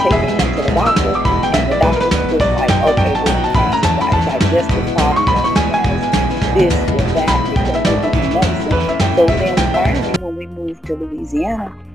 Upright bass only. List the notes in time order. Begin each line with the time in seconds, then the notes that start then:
0.11 E1
0.40 B1
0.68 B1
0.86 muted upright bass stroke
0.97 D2
1.25 E1
1.43 muted upright bass stroke
1.54 B1
1.83 B1
2.11 D2
2.29 muted upright bass stroke
2.40 B1
2.69 F#2
2.86 muted upright bass stroke
2.97 F#2
3.26 B1
3.43 muted upright bass stroke
3.55 A1
3.72 muted upright bass stroke
3.84 E2
4.12 E2
4.30 muted upright bass stroke
4.41 F#2
4.69 E1
4.98 B1
5.27 B1
5.56 D2
5.84 E1
6.14 B1
6.30 muted upright bass stroke
6.41 B1
6.71 D2
6.88 muted upright bass stroke
6.99 E1
7.28 B1
7.56 B1
7.85 G#1
8.13 A1
8.31 muted upright bass stroke
8.42 E2
8.60 muted upright bass stroke
8.71 E2
8.88 muted upright bass stroke
9.00 F#2
9.17 muted upright bass stroke
9.28 E1
9.57 B1
9.85 B1
10.03 muted upright bass stroke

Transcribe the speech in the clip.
taking him to the doctor and the doctor was like okay well he has a di- digestive problem or he has this or that and they kept giving him medicine so then finally when we moved to louisiana